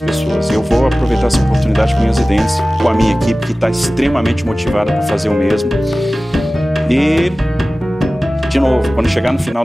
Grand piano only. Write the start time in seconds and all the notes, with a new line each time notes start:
Already playing: D#3 D#4 D#5
0.30 G3 G4 A#4
0.71 D#3 D#4 D#5
1.13 G3 G4 A#4
1.34 D#3 D#4 D#5
1.76 D#3 D#4 D#5
1.97 G3 G4 A#4
2.37 D#3 D#4 D#5
2.79 A3 A4 C5
3.00 A3 A4 C5
3.21 D3 D4 D5
3.63 F3 F4 A4
4.05 D3 D4 D5
4.47 F3 F4 A4
4.88 D#3 D#4 D#5
5.09 D#3 D#4 D#5
5.30 G#3 G#4 C5
5.71 D3 D4 D5
6.13 F3 F4 G#4
6.55 D#3 D#4 D#5
6.97 F#3 F#4 A#4
7.39 D#3 D#4 D#5
7.81 F#3 F#4 A#4
8.22 E3 E4 E5
8.43 E3 E4 E5
8.64 G#3 G#4 B4
9.06 E3 E4 E5
9.48 A#3 A#4 C#5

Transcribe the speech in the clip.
pessoas. E eu vou aproveitar essa oportunidade com minhas identes, com a minha equipe, que está extremamente motivada para fazer o mesmo. E, de novo, quando chegar no final